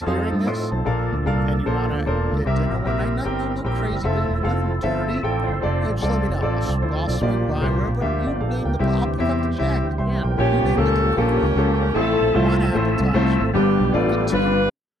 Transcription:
Already playing: A5
0.06 F2 F3 C4 D#4 G#4 A4 C5 F5
0.11 A4
0.32 G2
0.47 A2 D#5 C6
0.72 B1 C5 A5
0.85 A#1 A#2 F3 A#3 D4 A4 A#4 F5
1.12 D2
1.26 C2 D4 A4 A#4 F5
1.65 A#1 D4 A4 A#4 C5
1.91 D2
2.06 E1 D4 A4 A#4 C5
2.32 C#2
2.44 C2 C3 G3 C4 D4 G4 A#4 E5
2.50 E4
2.70 A1
2.85 A#1 C4 G4 A#4 E5
3.24 G1 C4 G4 A#4 G5
3.65 A#1 C4 G4 A#4 G5
3.90 F#1
4.04 F1 F3 C4 E4 F4 A4 E5
4.29 E1
4.43 F1 C4 F4 A4 F5
4.83 G1 C4 F4 A4 E5
5.08 E5
5.23 A1 C4 F4 A4 D5 G5
5.47 F#1 C5
5.61 F1 F3 C4 D4 F4 A4 D5
5.88 A1
6.01 C2 C4 F4 A4 D5
6.28 F1
6.41 A1 C4 F4 A4 D5
6.68 C2
6.82 D2 E4 C5
7.07 B1 F4 D5
7.20 A#1 A#2 F3 A#3 D4 F4 G4 D5
7.47 D2
7.61 C2 A#3 F4 G4 C5
7.88 A#1
8.01 D2 A#3 F4 G4 E5
8.26 G1 F4 D5
8.40 A#1 A4 F5
8.65 C#2 A#4 G5
8.79 C2 C3 D3 G3 C4 E4 G4 E5
8.86 E3
9.04 D2
9.19 E2 C4 E4 G4 E5
9.58 C2 C4 E4 G4 E5
9.84 D2
9.98 C2 E5 C6
10.23 B1 A#4 G5
10.37 A#1 A#2 F3 G3 A#3 C#4 F4 G4 C#5
10.64 C2
10.76 C#2 A#3 C#4 F4 G4 A4 A#4
11.17 A#1 A#3 C#4 F4 G4 A4 A#4
11.42 C#2
11.56 C#2 A#3 C#4 F4 G4 A4
11.80 A#4
11.94 A1 A2 F3 A3 C4 E4 F4 G4 A4 C5 E5
12.01 A4
12.21 A#1
12.34 C2 A3 C4 E4 F4 C5
12.74 A1 A3 C4 E4 F4 C5
13.00 C2
13.14 C2 A3 C4 E4 F4 C5
13.40 G#1
13.54 G1 G2 F3 G3 B3 D4 F4 G4 B4
13.80 B1
13.93 A1 G3 B3 D4 F4 A4 D5
14.32 G1 G3 B3 D4 F4 B4

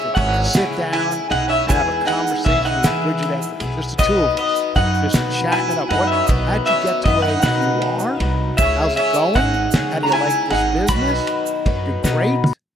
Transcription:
Already playing: C#3 G#3 C#4 E4 G#4 E5
0.15 G#1 G#3 C#4 E4 G#4 F#5, kick, ride, shaker
0.33 shaker
0.53 C#3 G#3 C#4 E4 G#4, snare, ride, shaker
0.73 shaker
0.93 E4 G#5, ride
1.11 shaker
1.30 B1 C#4 D#4 E4 G#4 F#5, ride
1.48 C#4 E5
1.68 E2 E3 G#3 B3 E4 G#4 G#5, kick, ride, shaker
2.06 D#4 F#5, ride
2.27 shaker
2.44 B1 G#3 B3 C#4 E4 G#4 E5, kick, ride, shaker
2.65 D#4 F#5, shaker
2.83 E3 G#3 B3 E4 G#4 E5, snare, ride, shaker
3.22 ride, shaker
3.42 shaker
3.60 B1 B3 E4 G#4, ride, shaker
3.98 B1 B2 D#3 F#3 B3 D#4 B4 D#5, kick, ride, shaker
4.37 B3 D#5, ride, shaker
4.56 shaker
4.75 F#2 F#3 B3 D#4 B4 F#5, kick, ride, shaker
4.94 shaker
5.13 B2 F#3 B3 B4, snare, ride, shaker
5.52 E4 G#5, ride
5.71 shaker
5.89 F#2 F#3 B3 D#4 B4 F#5, ride
6.07 E5
6.12 C#4
6.26 B1 B2 D#3 F#3 B3 D#5, kick, ride, shaker
6.31 B3 B4
6.66 C#4 E5, ride, shaker
6.87 shaker
7.04 F#2 F#3 B3 D#4 B4 D#5, kick, ride, shaker
7.22 F#5, shaker
7.27 D#4
7.42 B2 D#3 F#3 B3 D#4 B4 F#5, snare, ride, shaker
7.61 shaker
7.82 ride
7.99 shaker
8.20 C2 F#3 B3 D#4 B4, ride
8.57 C#2 C#3 G#3 C#4 E4 G#4 E5, kick, ride, shaker
8.62 C#4
8.95 C#4 E5, ride, shaker
9.14 shaker
9.33 G#1 G#3 C#4 D#4 F#5, kick, ride, shaker
9.38 G#4
9.53 shaker
9.71 C#3 G#3 C#4 G#4, snare, ride, shaker
9.75 C#3
9.91 shaker
10.03 F#4 A#5
10.12 E4 G#5, ride
10.30 shaker
10.50 G#1 C#4 D#4 G#4 F#5, ride
10.87 B1 B2 D#3 F#3 B3 D#4 F#4 B4 B5, kick, ride, shaker
11.07 shaker
11.27 ride, shaker
11.46 shaker
11.65 F#2 F#3 B3 D#4 B4, kick, ride
12.04 B2 D#3 F#3 B3 D#4 B4, snare, shaker
12.44 high tom

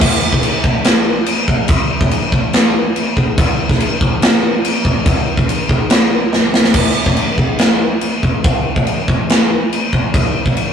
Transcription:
0.01 kick, crash
0.33 kick
0.43 crash
0.64 kick
0.84 snare, crash
1.26 crash
1.48 kick
1.68 kick, crash
2.01 kick
2.11 crash
2.32 kick
2.53 snare, crash
2.96 crash
3.17 kick
3.38 kick, crash
3.69 kick, snare
3.80 crash
4.01 kick
4.22 snare, crash
4.65 crash
4.85 kick
5.06 kick, crash
5.37 kick
5.49 crash
5.69 kick
5.90 snare, crash
6.33 snare
6.54 snare
6.64 snare
6.74 kick, crash
7.06 kick, snare
7.17 crash
7.38 kick
7.59 snare, crash
8.01 crash
8.23 kick
8.44 kick, crash
8.76 kick
8.87 crash
9.08 kick
9.30 snare, crash
9.73 crash
9.93 kick
10.14 kick, crash
10.46 kick
10.57 crash

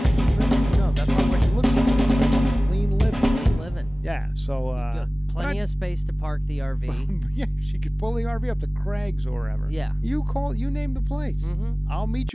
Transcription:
0.05 G1, kick, closed hi-hat
0.18 snare
0.28 kick, closed hi-hat
0.40 snare
0.51 snare, closed hi-hat
0.63 snare
0.73 G1, kick, closed hi-hat
0.96 closed hi-hat
1.08 snare
1.18 snare, closed hi-hat
1.31 G1, snare
1.42 kick, closed hi-hat
1.64 snare, closed hi-hat
1.76 snare, closed hi-hat
1.87 G1, snare, closed hi-hat
1.99 snare, closed hi-hat
2.10 snare, closed hi-hat
2.22 snare, closed hi-hat
2.32 snare, closed hi-hat
2.45 snare
2.55 G1
3.00 kick, closed hi-hat
3.12 D1, snare
3.23 D1, snare, closed hi-hat
3.35 snare
3.46 D1, kick, closed hi-hat
3.69 G1
10.96 G1

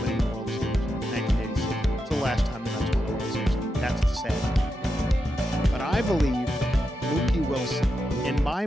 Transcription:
Already playing: G3 A3 C4 E4 G4 C5
0.06 A2 C5, cross-stick, closed hi-hat, high conga, cabasa
0.19 A1 D5, kick, snare, closed hi-hat, cabasa
0.34 closed hi-hat
0.47 A2, open hi-hat, cabasa
0.61 A2, closed hi-hat, low conga, cabasa
0.74 A1 G4, kick, closed hi-hat, cabasa
0.88 closed hi-hat, high conga, cabasa
1.01 A2 A4, open hi-hat, cabasa
1.15 A2 G3 C4 E4 A4 C5, closed hi-hat, cabasa
1.28 A1, kick, snare, closed hi-hat, cabasa
1.44 A3, closed hi-hat
1.55 A2 G3 C4 E4 A4, open hi-hat, high conga, low conga, cabasa
1.70 A2 A4, closed hi-hat, cabasa
1.83 A1 G3 C4 E4 A4, kick, closed hi-hat, cabasa
1.98 E5, closed hi-hat
2.11 A2 E4, open hi-hat, low conga, cabasa
2.25 A2 C5, cross-stick, closed hi-hat, high conga, cabasa
2.38 A1 D5, kick, snare, closed hi-hat, cabasa
2.52 closed hi-hat
2.64 A2 G3 C4 E4 A4, open hi-hat, cabasa
2.80 A2, closed hi-hat, low conga, cabasa
2.93 A1 G4, kick, closed hi-hat, cabasa
3.06 G3 C4 E4 A4, closed hi-hat, high conga, cabasa
3.20 A2 A4, open hi-hat, cabasa
3.34 A2 C5, closed hi-hat, cabasa
3.46 A1, kick, snare, closed hi-hat, cabasa
3.62 A3, closed hi-hat
3.74 D2 C4 F#4 D5, open hi-hat, high conga, cabasa
3.89 A1 D5, closed hi-hat, cabasa
4.01 D2 D5, kick, closed hi-hat, cabasa
4.16 A5, closed hi-hat
4.29 A1 A4, open hi-hat, low conga, cabasa
4.43 A1 F#5, cross-stick, closed hi-hat, high conga, cabasa
4.56 D2 F#5, kick, snare, closed hi-hat, cabasa
4.72 closed hi-hat
4.84 A1, open hi-hat, cabasa
4.98 A1, closed hi-hat, low conga, cabasa
5.11 C5, kick, closed hi-hat, cabasa
5.25 closed hi-hat, high conga, cabasa
5.38 A1 D5, open hi-hat, cabasa
5.52 A1 F#3 C4 D4 A4 F#5, closed hi-hat, cabasa
5.64 D2, kick, snare, closed hi-hat, cabasa
5.80 D4, closed hi-hat
5.92 A1 F#3 C4 D4 A4 D5, open hi-hat, high conga, low conga, cabasa
6.07 A1 D5, closed hi-hat, cabasa
6.19 B1 F#3 B3 D4 A4 B4, kick, closed hi-hat, cabasa
6.34 F#5, closed hi-hat
6.47 B2 F#4, open hi-hat, low conga, cabasa
6.61 B2 D5, cross-stick, closed hi-hat, high conga, cabasa
6.73 B1 E5, kick, snare, closed hi-hat, cabasa
6.88 closed hi-hat, cabasa
7.01 B2 F#3 B3 D4 A4, open hi-hat, cabasa
7.16 B2, closed hi-hat, low conga, cabasa
7.28 B1 A4, kick, closed hi-hat, cabasa
7.42 F#3 B3 D4 A4, closed hi-hat, high conga, cabasa
7.56 B2 B4, open hi-hat, cabasa
7.70 B2 D5, closed hi-hat, cabasa
7.83 B1, kick, snare, closed hi-hat, cabasa
7.98 B3, closed hi-hat
8.10 B2 B4, open hi-hat, high conga, cabasa
8.25 B2 B4, closed hi-hat, cabasa
8.37 A1 A3 G4 A4 C5, kick, closed hi-hat, high bongo, cabasa
8.52 E5, closed hi-hat

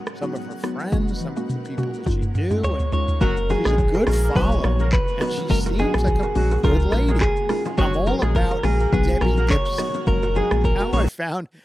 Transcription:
Already playing: F#5
0.07 cross-stick, shaker
0.22 F#3 B3 D#4 F#4, shaker
0.36 shaker
0.51 shaker
0.64 F#3 B3 D#4 F#4, cross-stick, shaker
0.80 shaker
0.92 G#3 A#3 C#4 F#4, kick, high tom, shaker
1.08 shaker
1.21 high tom, shaker
1.36 G#3 A#3 C#4 F#4, shaker
1.50 mid tom, shaker
1.65 shaker
1.78 G#3 A#3 C#4 F#4, mid tom, shaker
1.94 shaker
2.06 G#3 C#4 D#4 F4, kick, mid tom, shaker
2.22 mid tom, shaker
2.35 mid tom, shaker
2.51 G#3 C#4 D#4 F4, mid tom, shaker
2.64 C#5, floor tom, shaker
2.79 floor tom, shaker
2.92 G#3 C#4 D#4 F4 C#5, floor tom, shaker
3.08 floor tom, shaker
3.21 F#1 F#3 G#3 A#3 C#4 F#4 A#4, kick, low conga, shaker
3.37 shaker
3.50 D#4 F#4 G#4, high bongo, low bongo, low conga, shaker
3.65 A#1 G#3 A#3 C#4 F4 F#4 G#4, cross-stick, shaker
3.78 kick, high bongo, shaker
3.94 F#4 A#4, shaker
4.07 A#1 G#3 A#3 C#4 F#4 A#4 C#5, cross-stick, open hi-hat, low bongo, shaker
4.23 A#3 A#4, shaker
4.35 B1 F#3 B3 D#4 F#4 B4 C#5, kick, low conga, shaker
4.51 shaker
4.64 A#1 F#3 B3 D#4 F#4 A#4 C#5, cross-stick, shaker
4.80 A#3 A#4, low bongo, shaker
4.93 B4, kick, clap, high bongo, shaker
5.08 shaker
5.21 F#3 B3 D#4 F#4 B4 D#5, cross-stick, open hi-hat, shaker
5.37 low bongo, shaker
5.49 F#1 G#3 A#3 C#4 F#4 A#4, kick, low conga, shaker
5.65 F#4 A#4, shaker
5.78 G#3 D#4 F#4 G#4, high bongo, low bongo, low conga, shaker
5.94 A#1 G#3 A#3 C#4 F#4, cross-stick, shaker
6.07 kick, high bongo, shaker
6.22 F#4 A#4, shaker
6.35 A#1 F#3 G#3 A#3 C#4 F#4, open hi-hat, low bongo, shaker
6.51 F#4 A#4, shaker
6.64 C#2 F3 G#3 C#4 D#4 F4 G#4 A#4 C#5, kick, low conga, shaker
6.80 shaker
6.92 A#1 G#3 C#4 D#4 F4 B4 D#5, cross-stick, shaker
7.08 G#3 G#4 A#4 C#5, low bongo, shaker
7.21 G#4 C#5, kick, cross-stick, clap, high bongo, shaker
7.37 shaker
7.49 G#3 C#4 D#4 F4 F#4 A#4, cross-stick, open hi-hat, shaker
7.65 F4 G#4, low bongo, shaker
7.78 F#1 F#3 G#3 A#3 C#4 F#4 C#5, kick, low conga, shaker
7.94 shaker
8.07 D#4 F#4 A#4, high bongo, low bongo, low conga, shaker
8.22 A#1 G#3 A#3 C#4 F4 F#4 G#4, cross-stick, shaker
8.35 A#4, kick, high bongo, shaker
8.51 F#4 A#4, shaker
8.64 A#1 G#3 A#3 C#4 F#4 G#4 A#4 C#5, cross-stick, open hi-hat, low bongo, shaker
8.79 A#3 A#4, shaker
8.92 B1 F#3 B3 D#4 F#4 G#4 B4, kick, low conga, shaker
9.09 shaker
9.21 A#1 F#3 B3 D#4 F#4 A#4 C#5, cross-stick, shaker
9.37 A#3 A#4, low bongo, shaker
9.50 C#5, kick, clap, high bongo, shaker
9.65 shaker
9.78 F#3 B3 D#4 F#4 B4 D#5, cross-stick, open hi-hat, shaker
9.94 low bongo, shaker
10.07 F#1 C#3 G#3 A#3 C#4 F#4 A#4, kick, low conga, shaker
10.22 F#4 A#4, shaker
10.35 G#3 D#4 F#4 G#4, high bongo, low bongo, low conga, shaker
10.51 A#1 G#3 A#3 C#4 F#4, cross-stick, shaker
10.64 A#4, kick, high bongo, shaker
10.80 F#4 A#4, shaker
10.92 A#1 F#3 G#3 A#3 C#4 F#4 C#5, open hi-hat, low bongo, shaker

